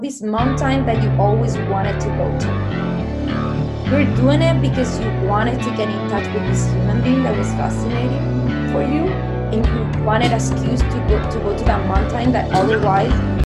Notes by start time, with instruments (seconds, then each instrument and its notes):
0.38 picked electric bass D1, harmonium D2 A2, overdriven electric guitar D2, string machine C4 D4 F#4 A4
0.96 picked electric bass C2, overdriven electric guitar C3
1.55 picked electric bass A1, overdriven electric guitar A2
1.83 picked electric bass D1, overdriven electric guitar D2
2.41 picked electric bass G1, overdriven electric guitar G2
2.71 picked electric bass F1, overdriven electric guitar F2
3.00 picked electric bass D1, overdriven electric guitar D2
3.29 picked electric bass D1, overdriven electric guitar D2
3.58 picked electric bass D1, overdriven electric guitar D2
3.86 picked electric bass G1, overdriven electric guitar G2
4.15 picked electric bass C2, overdriven electric guitar C3
4.73 picked electric bass F1, overdriven electric guitar F2
5.02 picked electric bass B1, overdriven electric guitar B2, string machine F#3 B3 F#4 B4
5.59 picked electric bass A2, overdriven electric guitar A3
6.17 picked electric bass F#2, overdriven electric guitar F#3
6.46 picked electric bass B1, overdriven electric guitar B2
7.03 picked electric bass E2, overdriven electric guitar E3
7.32 picked electric bass A1, overdriven electric guitar A2, string machine E4
7.90 picked electric bass B1, overdriven electric guitar B2
8.46 picked electric bass D2, overdriven electric guitar D3
9.05 picked electric bass B1, overdriven electric guitar B2
9.63 picked electric bass D1, harmonium D2 A2, overdriven electric guitar D2, string machine C4 D4 F#4 A4, kick, floor tom
9.93 floor tom
10.20 picked electric bass C2, overdriven electric guitar C3, snare
10.51 floor tom
10.66 mid tom
10.79 picked electric bass A1, overdriven electric guitar A2, kick, floor tom
11.08 picked electric bass D1, overdriven electric guitar D2, kick
11.24 floor tom
11.66 picked electric bass G1, overdriven electric guitar G2, kick, floor tom, mid tom
11.95 picked electric bass F1, overdriven electric guitar F2, kick, floor tom
12.24 picked electric bass D1, overdriven electric guitar D2, floor tom
12.52 picked electric bass D1, overdriven electric guitar D2, snare
12.80 picked electric bass D1, overdriven electric guitar D2, floor tom
12.96 mid tom
13.10 picked electric bass G1, overdriven electric guitar G2, kick, floor tom
13.39 picked electric bass C2, overdriven electric guitar C3, kick